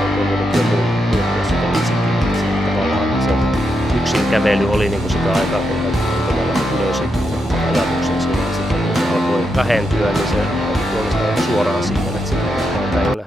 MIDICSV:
0, 0, Header, 1, 4, 480
1, 0, Start_track
1, 0, Tempo, 601202
1, 908, Time_signature, 4, 2, 24, 8
1, 10492, End_track
2, 0, Start_track
2, 0, Title_t, "Distorted electric guitar"
2, 0, Program_c, 0, 30
2, 0, Note_on_c, 0, 43, 97
2, 0, Note_on_c, 0, 50, 103
2, 0, Note_on_c, 0, 55, 110
2, 418, Note_off_c, 0, 43, 0
2, 421, Note_on_c, 0, 46, 99
2, 423, Note_off_c, 0, 50, 0
2, 425, Note_off_c, 0, 55, 0
2, 428, Note_on_c, 0, 53, 90
2, 431, Note_on_c, 0, 58, 104
2, 897, Note_off_c, 0, 46, 0
2, 900, Note_on_c, 0, 43, 94
2, 902, Note_off_c, 0, 53, 0
2, 903, Note_off_c, 0, 58, 0
2, 906, Note_on_c, 0, 50, 94
2, 910, Note_on_c, 0, 55, 105
2, 1184, Note_off_c, 0, 43, 0
2, 1187, Note_off_c, 0, 50, 0
2, 1188, Note_on_c, 0, 41, 95
2, 1189, Note_off_c, 0, 55, 0
2, 1192, Note_on_c, 0, 48, 103
2, 1197, Note_on_c, 0, 53, 97
2, 1376, Note_off_c, 0, 53, 0
2, 1377, Note_off_c, 0, 41, 0
2, 1379, Note_off_c, 0, 48, 0
2, 1380, Note_on_c, 0, 46, 96
2, 1386, Note_on_c, 0, 53, 93
2, 1392, Note_on_c, 0, 58, 100
2, 1762, Note_off_c, 0, 46, 0
2, 1765, Note_off_c, 0, 53, 0
2, 1767, Note_on_c, 0, 43, 93
2, 1768, Note_off_c, 0, 58, 0
2, 1772, Note_on_c, 0, 50, 100
2, 1778, Note_on_c, 0, 55, 105
2, 2238, Note_off_c, 0, 50, 0
2, 2242, Note_off_c, 0, 43, 0
2, 2242, Note_on_c, 0, 51, 96
2, 2244, Note_off_c, 0, 55, 0
2, 2247, Note_on_c, 0, 58, 100
2, 2252, Note_on_c, 0, 63, 102
2, 2477, Note_off_c, 0, 51, 0
2, 2480, Note_off_c, 0, 58, 0
2, 2482, Note_off_c, 0, 63, 0
2, 2486, Note_on_c, 0, 48, 96
2, 2490, Note_on_c, 0, 55, 101
2, 2495, Note_on_c, 0, 60, 109
2, 2817, Note_off_c, 0, 48, 0
2, 2819, Note_off_c, 0, 55, 0
2, 2821, Note_off_c, 0, 60, 0
2, 2822, Note_on_c, 0, 38, 90
2, 2826, Note_on_c, 0, 45, 97
2, 2833, Note_on_c, 0, 50, 107
2, 3104, Note_off_c, 0, 38, 0
2, 3106, Note_off_c, 0, 45, 0
2, 3109, Note_off_c, 0, 50, 0
2, 3110, Note_on_c, 0, 40, 92
2, 3116, Note_on_c, 0, 47, 93
2, 3120, Note_on_c, 0, 52, 100
2, 3296, Note_off_c, 0, 40, 0
2, 3300, Note_off_c, 0, 47, 0
2, 3302, Note_off_c, 0, 52, 0
2, 3302, Note_on_c, 0, 48, 86
2, 3307, Note_on_c, 0, 55, 99
2, 3310, Note_on_c, 0, 60, 95
2, 3682, Note_off_c, 0, 48, 0
2, 3684, Note_off_c, 0, 55, 0
2, 3686, Note_off_c, 0, 60, 0
2, 3687, Note_on_c, 0, 38, 64
2, 3690, Note_on_c, 0, 45, 75
2, 3774, Note_off_c, 0, 38, 0
2, 3776, Note_off_c, 0, 45, 0
2, 3784, Note_on_c, 0, 38, 61
2, 3785, Note_on_c, 0, 45, 73
2, 3924, Note_off_c, 0, 38, 0
2, 3929, Note_off_c, 0, 45, 0
2, 3933, Note_on_c, 0, 38, 64
2, 3937, Note_on_c, 0, 45, 64
2, 4070, Note_off_c, 0, 38, 0
2, 4074, Note_on_c, 0, 40, 87
2, 4075, Note_off_c, 0, 45, 0
2, 4078, Note_on_c, 0, 47, 102
2, 4083, Note_on_c, 0, 52, 103
2, 4258, Note_off_c, 0, 40, 0
2, 4260, Note_off_c, 0, 47, 0
2, 4262, Note_on_c, 0, 41, 81
2, 4263, Note_off_c, 0, 52, 0
2, 4267, Note_on_c, 0, 48, 101
2, 4269, Note_on_c, 0, 53, 97
2, 4737, Note_off_c, 0, 41, 0
2, 4739, Note_off_c, 0, 48, 0
2, 4740, Note_off_c, 0, 53, 0
2, 4740, Note_on_c, 0, 38, 91
2, 4745, Note_on_c, 0, 45, 97
2, 4749, Note_on_c, 0, 50, 106
2, 5022, Note_off_c, 0, 38, 0
2, 5025, Note_off_c, 0, 45, 0
2, 5027, Note_off_c, 0, 50, 0
2, 5032, Note_on_c, 0, 40, 99
2, 5040, Note_on_c, 0, 47, 100
2, 5043, Note_on_c, 0, 52, 106
2, 5217, Note_off_c, 0, 40, 0
2, 5221, Note_off_c, 0, 47, 0
2, 5221, Note_on_c, 0, 48, 99
2, 5223, Note_off_c, 0, 52, 0
2, 5225, Note_on_c, 0, 55, 92
2, 5231, Note_on_c, 0, 60, 96
2, 5601, Note_off_c, 0, 48, 0
2, 5603, Note_off_c, 0, 55, 0
2, 5606, Note_off_c, 0, 60, 0
2, 5607, Note_on_c, 0, 38, 68
2, 5609, Note_on_c, 0, 45, 69
2, 5689, Note_off_c, 0, 38, 0
2, 5694, Note_off_c, 0, 45, 0
2, 5699, Note_on_c, 0, 38, 63
2, 5703, Note_on_c, 0, 45, 74
2, 5835, Note_off_c, 0, 45, 0
2, 5836, Note_off_c, 0, 38, 0
2, 5845, Note_on_c, 0, 45, 69
2, 5846, Note_on_c, 0, 38, 72
2, 5986, Note_off_c, 0, 38, 0
2, 5989, Note_on_c, 0, 40, 90
2, 5990, Note_off_c, 0, 45, 0
2, 5994, Note_on_c, 0, 47, 97
2, 6000, Note_on_c, 0, 52, 103
2, 6176, Note_off_c, 0, 40, 0
2, 6178, Note_off_c, 0, 47, 0
2, 6180, Note_on_c, 0, 41, 88
2, 6181, Note_off_c, 0, 52, 0
2, 6188, Note_on_c, 0, 48, 96
2, 6192, Note_on_c, 0, 53, 106
2, 6656, Note_off_c, 0, 41, 0
2, 6659, Note_on_c, 0, 43, 90
2, 6660, Note_off_c, 0, 48, 0
2, 6662, Note_off_c, 0, 53, 0
2, 6664, Note_on_c, 0, 50, 104
2, 6670, Note_on_c, 0, 55, 98
2, 6942, Note_off_c, 0, 43, 0
2, 6945, Note_off_c, 0, 50, 0
2, 6948, Note_off_c, 0, 55, 0
2, 6951, Note_on_c, 0, 45, 91
2, 6956, Note_on_c, 0, 52, 91
2, 6962, Note_on_c, 0, 57, 100
2, 7137, Note_off_c, 0, 45, 0
2, 7138, Note_off_c, 0, 52, 0
2, 7142, Note_off_c, 0, 57, 0
2, 7142, Note_on_c, 0, 53, 93
2, 7148, Note_on_c, 0, 60, 96
2, 7154, Note_on_c, 0, 65, 99
2, 7522, Note_off_c, 0, 53, 0
2, 7525, Note_off_c, 0, 60, 0
2, 7528, Note_off_c, 0, 65, 0
2, 7530, Note_on_c, 0, 43, 68
2, 7533, Note_on_c, 0, 50, 74
2, 7611, Note_off_c, 0, 43, 0
2, 7613, Note_off_c, 0, 50, 0
2, 7620, Note_on_c, 0, 43, 69
2, 7622, Note_on_c, 0, 50, 67
2, 7760, Note_off_c, 0, 43, 0
2, 7763, Note_off_c, 0, 50, 0
2, 7769, Note_on_c, 0, 43, 65
2, 7773, Note_on_c, 0, 50, 78
2, 7907, Note_off_c, 0, 43, 0
2, 7911, Note_on_c, 0, 45, 89
2, 7915, Note_off_c, 0, 50, 0
2, 7918, Note_on_c, 0, 52, 107
2, 7996, Note_off_c, 0, 45, 0
2, 7999, Note_on_c, 0, 41, 93
2, 8004, Note_off_c, 0, 52, 0
2, 8007, Note_on_c, 0, 48, 90
2, 8013, Note_on_c, 0, 53, 95
2, 8235, Note_off_c, 0, 41, 0
2, 8239, Note_off_c, 0, 48, 0
2, 8241, Note_on_c, 0, 43, 96
2, 8242, Note_off_c, 0, 53, 0
2, 8250, Note_on_c, 0, 50, 105
2, 8381, Note_off_c, 0, 43, 0
2, 8386, Note_off_c, 0, 50, 0
2, 8389, Note_on_c, 0, 41, 95
2, 8396, Note_on_c, 0, 48, 106
2, 8399, Note_on_c, 0, 53, 98
2, 8574, Note_off_c, 0, 41, 0
2, 8577, Note_on_c, 0, 43, 93
2, 8579, Note_off_c, 0, 48, 0
2, 8581, Note_off_c, 0, 53, 0
2, 8583, Note_on_c, 0, 50, 105
2, 8586, Note_on_c, 0, 55, 103
2, 8862, Note_off_c, 0, 43, 0
2, 8865, Note_off_c, 0, 50, 0
2, 8866, Note_off_c, 0, 55, 0
2, 8870, Note_on_c, 0, 45, 88
2, 8873, Note_on_c, 0, 52, 94
2, 8879, Note_on_c, 0, 57, 110
2, 9057, Note_off_c, 0, 45, 0
2, 9058, Note_off_c, 0, 52, 0
2, 9061, Note_off_c, 0, 57, 0
2, 9061, Note_on_c, 0, 53, 87
2, 9067, Note_on_c, 0, 60, 104
2, 9070, Note_on_c, 0, 65, 100
2, 9443, Note_off_c, 0, 53, 0
2, 9445, Note_off_c, 0, 60, 0
2, 9447, Note_off_c, 0, 65, 0
2, 9455, Note_on_c, 0, 43, 66
2, 9456, Note_on_c, 0, 50, 77
2, 9536, Note_off_c, 0, 43, 0
2, 9538, Note_off_c, 0, 50, 0
2, 9546, Note_on_c, 0, 43, 62
2, 9548, Note_on_c, 0, 50, 74
2, 9680, Note_off_c, 0, 43, 0
2, 9684, Note_off_c, 0, 50, 0
2, 9689, Note_on_c, 0, 43, 66
2, 9694, Note_on_c, 0, 50, 74
2, 9832, Note_off_c, 0, 43, 0
2, 9835, Note_on_c, 0, 45, 88
2, 9837, Note_off_c, 0, 50, 0
2, 9840, Note_on_c, 0, 52, 100
2, 9917, Note_off_c, 0, 45, 0
2, 9920, Note_on_c, 0, 41, 86
2, 9925, Note_off_c, 0, 52, 0
2, 9928, Note_on_c, 0, 48, 93
2, 9933, Note_on_c, 0, 53, 93
2, 10157, Note_off_c, 0, 41, 0
2, 10161, Note_off_c, 0, 48, 0
2, 10163, Note_off_c, 0, 53, 0
2, 10167, Note_on_c, 0, 43, 86
2, 10172, Note_on_c, 0, 50, 104
2, 10303, Note_off_c, 0, 43, 0
2, 10306, Note_off_c, 0, 50, 0
2, 10306, Note_on_c, 0, 41, 85
2, 10309, Note_on_c, 0, 48, 98
2, 10315, Note_on_c, 0, 53, 110
2, 10489, Note_off_c, 0, 41, 0
2, 10492, Note_off_c, 0, 48, 0
2, 10492, Note_off_c, 0, 53, 0
2, 10492, End_track
3, 0, Start_track
3, 0, Title_t, "Fingered electric bass"
3, 0, Program_c, 1, 33
3, 0, Note_on_c, 1, 31, 101
3, 394, Note_off_c, 1, 31, 0
3, 431, Note_on_c, 1, 34, 91
3, 877, Note_off_c, 1, 34, 0
3, 904, Note_on_c, 1, 31, 94
3, 1174, Note_off_c, 1, 31, 0
3, 1194, Note_on_c, 1, 29, 102
3, 1372, Note_off_c, 1, 29, 0
3, 1380, Note_on_c, 1, 34, 94
3, 1740, Note_off_c, 1, 34, 0
3, 1769, Note_on_c, 1, 31, 101
3, 2217, Note_off_c, 1, 31, 0
3, 2246, Note_on_c, 1, 39, 100
3, 2471, Note_off_c, 1, 39, 0
3, 2487, Note_on_c, 1, 36, 91
3, 2800, Note_off_c, 1, 36, 0
3, 2822, Note_on_c, 1, 26, 92
3, 3092, Note_off_c, 1, 26, 0
3, 3114, Note_on_c, 1, 28, 93
3, 3291, Note_off_c, 1, 28, 0
3, 3307, Note_on_c, 1, 36, 87
3, 3663, Note_off_c, 1, 36, 0
3, 3688, Note_on_c, 1, 26, 81
3, 3777, Note_off_c, 1, 26, 0
3, 3781, Note_on_c, 1, 26, 81
3, 3917, Note_off_c, 1, 26, 0
3, 3934, Note_on_c, 1, 26, 76
3, 4066, Note_off_c, 1, 26, 0
3, 4069, Note_on_c, 1, 28, 88
3, 4248, Note_off_c, 1, 28, 0
3, 4264, Note_on_c, 1, 29, 94
3, 4712, Note_off_c, 1, 29, 0
3, 4741, Note_on_c, 1, 26, 97
3, 5011, Note_off_c, 1, 26, 0
3, 5030, Note_on_c, 1, 28, 96
3, 5208, Note_off_c, 1, 28, 0
3, 5222, Note_on_c, 1, 36, 91
3, 5581, Note_off_c, 1, 36, 0
3, 5605, Note_on_c, 1, 26, 79
3, 5695, Note_off_c, 1, 26, 0
3, 5701, Note_on_c, 1, 26, 78
3, 5837, Note_off_c, 1, 26, 0
3, 5842, Note_on_c, 1, 26, 74
3, 5979, Note_off_c, 1, 26, 0
3, 5991, Note_on_c, 1, 28, 95
3, 6169, Note_off_c, 1, 28, 0
3, 6176, Note_on_c, 1, 29, 97
3, 6628, Note_off_c, 1, 29, 0
3, 6658, Note_on_c, 1, 31, 93
3, 6930, Note_off_c, 1, 31, 0
3, 6951, Note_on_c, 1, 33, 104
3, 7129, Note_off_c, 1, 33, 0
3, 7146, Note_on_c, 1, 41, 93
3, 7503, Note_off_c, 1, 41, 0
3, 7526, Note_on_c, 1, 31, 79
3, 7616, Note_off_c, 1, 31, 0
3, 7623, Note_on_c, 1, 31, 84
3, 7758, Note_off_c, 1, 31, 0
3, 7765, Note_on_c, 1, 31, 79
3, 7901, Note_off_c, 1, 31, 0
3, 7913, Note_on_c, 1, 33, 91
3, 7998, Note_off_c, 1, 33, 0
3, 8003, Note_on_c, 1, 29, 101
3, 8229, Note_off_c, 1, 29, 0
3, 8245, Note_on_c, 1, 31, 101
3, 8381, Note_off_c, 1, 31, 0
3, 8395, Note_on_c, 1, 29, 88
3, 8571, Note_off_c, 1, 29, 0
3, 8584, Note_on_c, 1, 31, 93
3, 8854, Note_off_c, 1, 31, 0
3, 8874, Note_on_c, 1, 33, 98
3, 9051, Note_off_c, 1, 33, 0
3, 9068, Note_on_c, 1, 41, 92
3, 9425, Note_off_c, 1, 41, 0
3, 9456, Note_on_c, 1, 31, 80
3, 9542, Note_off_c, 1, 31, 0
3, 9547, Note_on_c, 1, 31, 81
3, 9681, Note_off_c, 1, 31, 0
3, 9698, Note_on_c, 1, 31, 82
3, 9829, Note_off_c, 1, 31, 0
3, 9836, Note_on_c, 1, 33, 91
3, 9924, Note_off_c, 1, 33, 0
3, 9942, Note_on_c, 1, 29, 98
3, 10160, Note_off_c, 1, 29, 0
3, 10179, Note_on_c, 1, 31, 95
3, 10310, Note_off_c, 1, 31, 0
3, 10323, Note_on_c, 1, 29, 94
3, 10492, Note_off_c, 1, 29, 0
3, 10492, End_track
4, 0, Start_track
4, 0, Title_t, "Drums"
4, 420, Note_on_c, 9, 49, 62
4, 431, Note_on_c, 9, 38, 109
4, 500, Note_off_c, 9, 49, 0
4, 511, Note_off_c, 9, 38, 0
4, 902, Note_on_c, 9, 36, 108
4, 903, Note_on_c, 9, 49, 65
4, 981, Note_off_c, 9, 36, 0
4, 983, Note_off_c, 9, 49, 0
4, 1191, Note_on_c, 9, 36, 114
4, 1271, Note_off_c, 9, 36, 0
4, 1384, Note_on_c, 9, 49, 67
4, 1395, Note_on_c, 9, 38, 114
4, 1464, Note_off_c, 9, 49, 0
4, 1475, Note_off_c, 9, 38, 0
4, 1769, Note_on_c, 9, 36, 112
4, 1849, Note_off_c, 9, 36, 0
4, 1867, Note_on_c, 9, 49, 62
4, 1947, Note_off_c, 9, 49, 0
4, 2340, Note_on_c, 9, 48, 61
4, 2420, Note_off_c, 9, 48, 0
4, 2626, Note_on_c, 9, 45, 85
4, 2706, Note_off_c, 9, 45, 0
4, 2728, Note_on_c, 9, 36, 88
4, 2807, Note_off_c, 9, 36, 0
4, 2824, Note_on_c, 9, 36, 105
4, 2825, Note_on_c, 9, 46, 57
4, 2904, Note_off_c, 9, 36, 0
4, 2905, Note_off_c, 9, 46, 0
4, 3112, Note_on_c, 9, 36, 111
4, 3192, Note_off_c, 9, 36, 0
4, 3302, Note_on_c, 9, 46, 57
4, 3313, Note_on_c, 9, 38, 115
4, 3381, Note_off_c, 9, 46, 0
4, 3393, Note_off_c, 9, 38, 0
4, 3779, Note_on_c, 9, 46, 59
4, 3781, Note_on_c, 9, 36, 89
4, 3859, Note_off_c, 9, 46, 0
4, 3861, Note_off_c, 9, 36, 0
4, 4072, Note_on_c, 9, 36, 115
4, 4151, Note_off_c, 9, 36, 0
4, 4261, Note_on_c, 9, 46, 53
4, 4272, Note_on_c, 9, 38, 107
4, 4341, Note_off_c, 9, 46, 0
4, 4352, Note_off_c, 9, 38, 0
4, 4740, Note_on_c, 9, 36, 108
4, 4741, Note_on_c, 9, 46, 66
4, 4820, Note_off_c, 9, 36, 0
4, 4821, Note_off_c, 9, 46, 0
4, 5031, Note_on_c, 9, 36, 110
4, 5110, Note_off_c, 9, 36, 0
4, 5223, Note_on_c, 9, 46, 62
4, 5234, Note_on_c, 9, 38, 113
4, 5303, Note_off_c, 9, 46, 0
4, 5314, Note_off_c, 9, 38, 0
4, 5700, Note_on_c, 9, 36, 93
4, 5703, Note_on_c, 9, 46, 60
4, 5780, Note_off_c, 9, 36, 0
4, 5782, Note_off_c, 9, 46, 0
4, 5990, Note_on_c, 9, 36, 115
4, 6069, Note_off_c, 9, 36, 0
4, 6176, Note_on_c, 9, 46, 54
4, 6188, Note_on_c, 9, 38, 107
4, 6256, Note_off_c, 9, 46, 0
4, 6267, Note_off_c, 9, 38, 0
4, 6656, Note_on_c, 9, 46, 56
4, 6658, Note_on_c, 9, 36, 110
4, 6736, Note_off_c, 9, 46, 0
4, 6738, Note_off_c, 9, 36, 0
4, 6949, Note_on_c, 9, 36, 107
4, 7028, Note_off_c, 9, 36, 0
4, 7140, Note_on_c, 9, 46, 54
4, 7151, Note_on_c, 9, 38, 113
4, 7220, Note_off_c, 9, 46, 0
4, 7231, Note_off_c, 9, 38, 0
4, 7621, Note_on_c, 9, 36, 92
4, 7624, Note_on_c, 9, 46, 59
4, 7701, Note_off_c, 9, 36, 0
4, 7703, Note_off_c, 9, 46, 0
4, 7911, Note_on_c, 9, 36, 113
4, 7991, Note_off_c, 9, 36, 0
4, 8099, Note_on_c, 9, 46, 53
4, 8110, Note_on_c, 9, 38, 100
4, 8178, Note_off_c, 9, 46, 0
4, 8190, Note_off_c, 9, 38, 0
4, 8247, Note_on_c, 9, 36, 100
4, 8326, Note_off_c, 9, 36, 0
4, 8582, Note_on_c, 9, 36, 110
4, 8583, Note_on_c, 9, 46, 58
4, 8662, Note_off_c, 9, 36, 0
4, 8663, Note_off_c, 9, 46, 0
4, 8873, Note_on_c, 9, 36, 101
4, 8953, Note_off_c, 9, 36, 0
4, 9068, Note_on_c, 9, 46, 61
4, 9079, Note_on_c, 9, 38, 107
4, 9148, Note_off_c, 9, 46, 0
4, 9159, Note_off_c, 9, 38, 0
4, 9545, Note_on_c, 9, 36, 99
4, 9550, Note_on_c, 9, 46, 59
4, 9625, Note_off_c, 9, 36, 0
4, 9630, Note_off_c, 9, 46, 0
4, 9834, Note_on_c, 9, 36, 106
4, 9914, Note_off_c, 9, 36, 0
4, 10039, Note_on_c, 9, 38, 54
4, 10119, Note_off_c, 9, 38, 0
4, 10172, Note_on_c, 9, 48, 65
4, 10252, Note_off_c, 9, 48, 0
4, 10318, Note_on_c, 9, 45, 87
4, 10398, Note_off_c, 9, 45, 0
4, 10419, Note_on_c, 9, 43, 91
4, 10492, Note_off_c, 9, 43, 0
4, 10492, End_track
0, 0, End_of_file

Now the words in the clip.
alkoi muutenkin jo muuttua sitten itsekin, että se tavallaan se yksin kävely oli niin kuin sitä aikaa, kun hän, hän todella niin kuin löysi ne omat ajatuksensa ja sitten kun se alkoi vähentyä, niin se vaikutti oikeastaan suoraan siihen, että sitten hän, häneltä ei ole,